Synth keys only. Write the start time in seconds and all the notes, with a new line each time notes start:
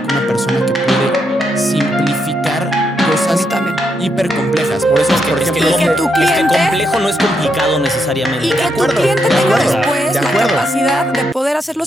0.08 A#4
0.60 C5
1.13 C#5
1.39 D#5
1.92 F5
2.71 G#5
2.97 C#5
3.50 F5
4.29 A#4
4.82 C5
5.61 D#5
5.87 F5
6.13 G5
6.92 F5
7.18 D#5
7.45 C#5
7.71 C5
8.50 A#4
9.03 C5
9.82 D#5
10.34 F5
11.13 A#4